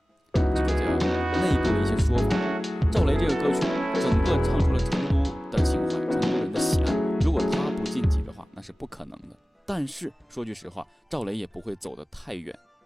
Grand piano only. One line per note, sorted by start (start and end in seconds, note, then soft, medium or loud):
0.34 0.81 E3 loud
0.34 0.81 B3 medium
0.34 0.82 C#4 medium
0.34 0.82 D#4 medium
0.34 0.82 F#4 loud
0.86 1.16 E3 medium
0.86 1.16 B3 medium
0.86 1.16 C#4 medium
0.86 1.17 D#4 medium
0.86 1.17 F#4 loud
1.32 1.66 E3 medium
1.32 1.66 B3 medium
1.32 1.64 C#4 medium
1.32 1.66 D#4 medium
1.32 1.67 F#4 loud
1.65 1.96 F#3 loud
1.65 1.96 A3 medium
1.65 1.96 C#4 medium
1.65 1.97 E4 medium
1.65 1.97 G#4 loud
2.15 2.90 F#3 medium
2.15 2.90 A3 medium
2.15 2.90 C#4 medium
2.15 2.91 E4 medium
2.15 2.91 G#4 loud
2.95 3.42 F#3 loud
2.95 3.42 B3 medium
2.95 3.42 C#4 medium
2.95 3.43 E4 medium
2.95 3.43 A4 loud
3.45 3.76 F#3 medium
3.45 3.76 B3 medium
3.45 3.76 C#4 medium
3.45 3.77 E4 loud
3.45 3.77 A4 loud
3.93 4.24 F#3 medium
3.93 4.24 B3 medium
3.93 4.25 C#4 medium
3.93 4.25 E4 medium
3.93 4.25 A4 loud
4.26 5.47 F#3 loud
4.26 5.48 B3 medium
4.26 5.48 C#4 medium
4.26 5.48 E4 medium
4.26 5.49 G#4 loud
5.56 6.03 E3 loud
5.56 6.03 B3 medium
5.56 6.04 C#4 medium
5.56 6.04 D#4 medium
5.56 6.04 F#4 loud
6.08 6.38 E3 loud
6.08 6.38 B3 medium
6.08 6.38 C#4 medium
6.08 6.39 D#4 medium
6.08 6.39 F#4 loud
6.54 6.87 E3 medium
6.54 6.88 B3 medium
6.54 6.86 C#4 medium
6.54 6.88 D#4 medium
6.54 6.89 F#4 loud
6.86 7.17 F#3 loud
6.86 7.18 A3 medium
6.86 7.18 C#4 medium
6.86 7.18 E4 medium
6.86 7.19 G#4 loud
7.36 8.11 F#3 medium
7.36 8.12 A3 medium
7.36 8.12 C#4 medium
7.36 8.12 E4 medium
7.36 8.13 G#4 loud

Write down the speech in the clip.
这个叫内部的一些说法。赵雷这个歌曲，整个唱出了成都的情怀，成都人的喜爱。如果他不晋级的话，那是不可能的。但是说句实话，赵雷也不会走得太远。